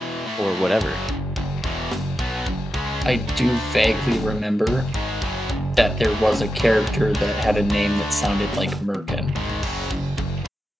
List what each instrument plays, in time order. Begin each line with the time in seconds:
Already playing: distorted electric guitar E2 B2 E3
0.26 distorted electric guitar A2 E3 A3
0.81 picked electric bass F#1, distorted electric guitar F#2 C#3 F#3, kick, china
1.09 picked electric bass F#1, distorted electric guitar F#2 C#3, kick
1.36 picked electric bass F#1, distorted electric guitar F#2 C#3, kick, china
1.64 picked electric bass E1, distorted electric guitar E2 B2 E3, kick
1.91 picked electric bass F#1, distorted electric guitar F#2 C#3, snare, china
2.19 picked electric bass B1, distorted electric guitar B2 F#3 B3, kick
2.46 picked electric bass F#1, distorted electric guitar F#2 C#3, kick, china
2.74 picked electric bass C#2, distorted electric guitar C#3 G#3 C#4, kick
3.01 picked electric bass F#1, distorted electric guitar F#2 C#3, kick, china
3.29 picked electric bass D2, distorted electric guitar D3 A3 D4, kick
3.57 china
3.84 picked electric bass F#1, distorted electric guitar F#2 C#3 F#3, kick
4.12 picked electric bass F#1, distorted electric guitar F#2 C#3, snare, china
4.67 picked electric bass F#1, distorted electric guitar F#2 C#3, kick, china
4.94 picked electric bass G#1, distorted electric guitar G#2 D#3 G#3, kick
5.22 picked electric bass F#1, distorted electric guitar F#2 C#3 F#3, kick, china
5.49 picked electric bass F#1, distorted electric guitar F#2 C#3, kick
5.77 picked electric bass F#1, distorted electric guitar F#2 C#3, kick, china
6.04 picked electric bass E1, distorted electric guitar E2 B2 E3, kick
6.32 picked electric bass F#1, distorted electric guitar F#2 C#3, snare, china
6.60 picked electric bass B1, distorted electric guitar B2 F#3 B3, kick
6.87 picked electric bass F#1, distorted electric guitar F#2 C#3, kick, china
7.15 picked electric bass C#2, distorted electric guitar C#3 G#3 C#4, kick
7.42 picked electric bass F#1, distorted electric guitar F#2 C#3, kick, china
7.70 picked electric bass D2, distorted electric guitar D3 A3 D4, kick
7.98 china
8.25 picked electric bass F#1, distorted electric guitar F#2 C#3 F#3, kick
8.53 picked electric bass F#1, distorted electric guitar F#2 C#3, snare
8.67 snare
8.94 high tom
9.08 picked electric bass F#1, distorted electric guitar F#2 C#3, mid tom
9.36 picked electric bass G#1, distorted electric guitar G#2 D#3 G#3, floor tom
9.50 floor tom
9.63 picked electric bass F#1, distorted electric guitar F#2 C#3 F#3, kick, crash, china
9.90 picked electric bass F#1, distorted electric guitar F#2 C#3, kick
10.18 picked electric bass F#1, distorted electric guitar F#2 C#3, kick, china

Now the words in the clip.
or whatever. I I do vaguely remember that there was a character that had a name that sounded like Merkin.